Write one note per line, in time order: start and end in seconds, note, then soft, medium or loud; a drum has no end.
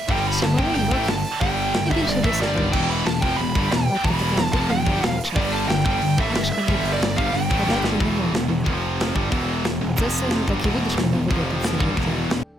0.00 0.11 E5 loud
0.08 0.39 G1 medium
0.08 0.41 G2 loud
0.08 0.41 D3 loud
0.08 0.42 G3 loud
0.08 0.26 G5 loud
0.08 kick loud
0.08 open hi-hat medium
0.24 0.44 B5 medium
0.24 open hi-hat medium
0.41 0.57 G1 medium
0.41 0.55 G2 medium
0.41 0.55 D3 medium
0.41 0.60 A5 loud
0.41 snare loud
0.41 open hi-hat medium
0.58 0.74 G1 loud
0.58 0.74 G2 medium
0.58 0.74 D3 loud
0.58 0.75 G3 medium
0.58 0.73 G5 loud
0.58 kick loud
0.58 open hi-hat medium
0.74 0.90 G1 medium
0.74 0.89 G2 medium
0.74 0.89 D3 medium
0.74 1.06 G5 loud
0.74 open hi-hat medium
0.91 1.06 A1 loud
0.91 1.07 A2 medium
0.91 1.08 E3 medium
0.91 1.08 A3 medium
0.91 kick loud
1.07 1.23 G1 medium
1.07 1.21 G2 medium
1.07 1.22 D3 medium
1.07 1.41 A5 medium
1.07 snare loud
1.07 open hi-hat medium
1.25 open hi-hat medium
1.41 1.72 G1 medium
1.41 1.73 G2 medium
1.41 1.74 D3 loud
1.41 1.75 G3 loud
1.41 1.87 G5 loud
1.41 kick loud
1.41 open hi-hat medium
1.57 open hi-hat medium
1.74 1.89 G1 medium
1.74 1.87 G2 medium
1.74 1.88 D3 medium
1.74 snare loud
1.74 open hi-hat medium
1.85 snare soft
1.90 2.06 G1 medium
1.90 2.05 G2 medium
1.90 2.06 D3 loud
1.90 2.07 G3 loud
1.90 2.08 E5 medium
1.90 kick loud
1.90 open hi-hat medium
2.06 2.22 G1 medium
2.06 2.20 G2 medium
2.06 2.20 D3 medium
2.06 2.23 D5 loud
2.06 open hi-hat medium
2.23 2.39 A1 loud
2.23 2.40 A2 medium
2.23 2.40 E3 medium
2.23 2.41 A3 medium
2.23 2.40 E5 medium
2.23 kick loud
2.40 2.71 G1 loud
2.40 2.72 G2 medium
2.40 2.73 D3 loud
2.40 2.73 G3 loud
2.40 2.74 D5 medium
2.40 snare medium
2.58 floor tom medium
2.72 3.03 E1 loud
2.72 3.05 E2 medium
2.72 3.05 B2 loud
2.72 3.05 E3 loud
2.72 2.89 G5 loud
2.72 kick loud
2.72 crash loud
2.90 3.06 B5 medium
2.90 open hi-hat medium
3.05 3.21 E1 medium
3.05 3.19 E2 medium
3.05 3.19 B2 medium
3.05 3.21 A5 medium
3.05 snare loud
3.05 open hi-hat medium
3.15 snare soft
3.21 3.37 F1 loud
3.21 3.38 F2 medium
3.21 3.38 C3 medium
3.21 3.39 F3 medium
3.21 3.38 G5 medium
3.21 kick loud
3.21 open hi-hat medium
3.36 3.54 E1 medium
3.36 3.68 B5 loud
3.36 open hi-hat medium
3.41 3.53 E2 medium
3.41 3.53 B2 medium
3.55 3.70 G1 medium
3.55 3.71 G2 medium
3.55 3.72 D3 medium
3.55 3.72 G3 medium
3.55 kick loud
3.55 open hi-hat medium
3.71 3.86 E1 medium
3.71 3.84 E2 medium
3.71 3.85 B2 medium
3.71 4.06 G5 loud
3.71 snare loud
3.71 open hi-hat medium
3.88 open hi-hat medium
4.04 4.35 E1 loud
4.04 4.36 E2 medium
4.04 4.37 B2 medium
4.04 4.37 E3 medium
4.04 4.55 B5 loud
4.04 kick loud
4.04 open hi-hat medium
4.20 open hi-hat medium
4.36 4.52 E1 medium
4.36 4.51 E2 medium
4.36 4.51 B2 medium
4.36 snare loud
4.36 open hi-hat medium
4.46 snare soft
4.53 4.69 F1 medium
4.53 4.70 F2 loud
4.53 4.70 C3 loud
4.53 4.70 F3 loud
4.53 4.70 A5 medium
4.53 kick medium
4.53 open hi-hat medium
4.69 4.85 E1 medium
4.69 4.83 E2 medium
4.69 4.84 B2 medium
4.69 5.16 G5 loud
4.69 open hi-hat medium
4.86 5.02 G1 medium
4.86 5.02 G2 medium
4.86 5.03 D3 loud
4.86 5.03 G3 medium
4.86 kick loud
5.03 5.18 E1 medium
5.03 5.16 E2 medium
5.03 5.17 B2 medium
5.03 snare loud
5.03 open hi-hat medium
5.21 open hi-hat medium
5.35 5.66 G1 loud
5.35 5.69 G2 medium
5.35 5.69 D3 loud
5.35 5.69 G3 medium
5.35 5.53 D5 loud
5.35 kick loud
5.35 open hi-hat medium
5.52 5.68 A5 medium
5.52 open hi-hat medium
5.68 5.84 G1 medium
5.68 5.83 G2 medium
5.68 5.83 D3 medium
5.68 5.84 G5 medium
5.68 snare loud
5.68 open hi-hat medium
5.80 snare soft
5.85 6.00 G1 medium
5.85 6.01 G2 loud
5.85 6.01 D3 medium
5.85 6.02 G3 loud
5.85 6.16 G5 loud
5.85 kick loud
5.85 open hi-hat medium
6.01 6.17 G1 medium
6.01 6.15 G2 medium
6.01 6.15 D3 medium
6.01 open hi-hat medium
6.18 6.33 A1 loud
6.18 6.35 A2 medium
6.18 6.35 E3 medium
6.18 6.35 A3 medium
6.18 6.51 E5 medium
6.18 kick loud
6.34 6.50 G1 medium
6.34 6.49 G2 medium
6.34 6.49 D3 medium
6.34 snare loud
6.34 open hi-hat medium
6.51 6.90 E5 medium
6.51 open hi-hat medium
6.68 6.98 G1 loud
6.68 7.00 G2 loud
6.68 7.00 D3 medium
6.68 7.01 G3 loud
6.68 kick loud
6.68 open hi-hat medium
6.85 open hi-hat medium
6.93 7.16 D5 medium
6.99 7.15 G1 medium
6.99 7.14 G2 medium
6.99 7.14 D3 medium
6.99 snare loud
6.99 open hi-hat medium
7.17 7.32 G1 loud
7.17 7.31 G2 medium
7.17 7.32 D3 loud
7.17 7.33 G3 loud
7.17 7.34 F5 medium
7.17 kick medium
7.17 open hi-hat medium
7.33 7.48 G1 medium
7.33 7.46 G2 medium
7.33 7.47 D3 medium
7.33 7.80 G5 medium
7.33 open hi-hat medium
7.50 7.66 A1 loud
7.50 7.65 A2 medium
7.50 7.66 E3 medium
7.50 7.66 A3 medium
7.50 kick loud
7.50 open hi-hat medium
7.64 7.97 G1 loud
7.64 7.97 G2 loud
7.64 7.98 D3 medium
7.64 7.98 G3 loud
7.69 snare medium
7.84 snare medium
7.98 8.31 E1 medium
7.98 8.31 E2 medium
7.98 8.31 B2 medium
7.98 8.32 E3 medium
7.98 kick loud
7.98 open hi-hat medium
8.32 8.47 E1 medium
8.32 8.46 E2 medium
8.32 8.46 B2 medium
8.32 snare loud
8.32 open hi-hat soft
8.48 8.64 E1 medium
8.48 8.62 E2 medium
8.48 8.62 B2 medium
8.64 9.12 F1 loud
8.64 9.14 F2 medium
8.64 9.14 C3 medium
8.64 9.15 F3 medium
8.64 kick medium
8.64 open hi-hat medium
9.00 snare loud
9.00 open hi-hat medium
9.15 9.31 G1 medium
9.15 9.31 G2 medium
9.15 9.32 D3 medium
9.15 9.32 G3 medium
9.15 kick loud
9.31 9.63 E1 medium
9.31 9.64 E2 medium
9.31 9.64 B2 medium
9.31 9.65 E3 loud
9.31 kick loud
9.31 open hi-hat medium
9.64 9.80 E1 medium
9.64 9.78 E2 medium
9.64 9.78 B2 medium
9.64 snare loud
9.64 open hi-hat medium
9.81 9.97 E1 medium
9.81 9.95 E2 medium
9.81 9.95 B2 medium
9.97 10.44 F1 medium
9.97 10.47 F2 medium
9.97 10.47 C3 medium
9.97 10.48 F3 loud
9.97 kick medium
9.97 open hi-hat medium
10.30 snare loud
10.30 open hi-hat medium
10.47 10.63 G1 loud
10.47 10.63 G2 medium
10.47 10.64 D3 medium
10.47 10.64 G3 medium
10.47 kick loud
10.64 10.95 E1 medium
10.64 10.96 E2 medium
10.64 10.97 B2 medium
10.64 10.97 E3 medium
10.64 kick loud
10.64 open hi-hat medium
10.96 11.12 E1 medium
10.96 11.11 E2 medium
10.96 11.11 B2 medium
10.96 snare loud
10.96 open hi-hat soft
11.13 11.29 E1 medium
11.13 11.28 E2 medium
11.13 11.28 B2 medium
11.30 11.77 F1 loud
11.30 11.80 F2 medium
11.30 11.80 C3 medium
11.30 11.80 F3 medium
11.30 kick medium
11.30 open hi-hat soft
11.64 snare loud
11.64 open hi-hat medium
11.80 11.96 G1 loud
11.80 11.96 G2 medium
11.80 11.96 D3 medium
11.80 11.97 G3 medium
11.80 kick loud
11.96 12.28 E1 medium
11.96 12.29 E2 medium
11.96 12.29 B2 medium
11.96 12.30 E3 loud
11.96 kick loud
11.96 open hi-hat medium
12.29 12.43 E1 medium
12.29 12.43 E2 medium
12.29 12.43 B2 medium
12.29 snare loud
12.29 open hi-hat soft